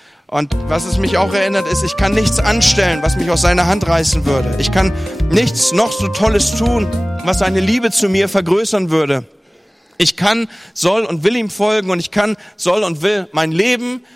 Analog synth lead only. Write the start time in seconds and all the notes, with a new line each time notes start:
1.07 A#4
1.34 C5
1.87 D5
2.41 F5
2.55 G5
5.35 A#4
5.62 C5
6.16 D5
6.42 D#5
6.96 F5